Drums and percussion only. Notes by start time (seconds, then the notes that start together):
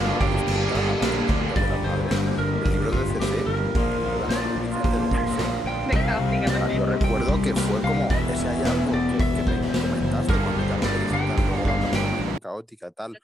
0.21 kick, crash
0.48 crash
0.75 crash
1.02 snare, crash
1.29 kick, crash
1.56 kick, open hi-hat
2.11 snare, open hi-hat
2.66 kick, open hi-hat
2.93 kick
3.21 snare, open hi-hat
3.75 kick, open hi-hat
4.30 snare, open hi-hat
4.84 kick, open hi-hat
5.11 kick
5.25 snare
5.39 snare, open hi-hat
5.93 kick, open hi-hat
6.47 snare, open hi-hat
7.01 kick, open hi-hat
7.29 kick
7.56 snare, open hi-hat
8.10 kick, open hi-hat
8.65 snare, open hi-hat
9.20 kick, open hi-hat
9.47 kick
9.61 snare
9.74 snare, open hi-hat
10.28 kick, open hi-hat
10.82 snare, open hi-hat
11.38 kick, open hi-hat
11.65 kick
11.80 snare
11.93 snare, open hi-hat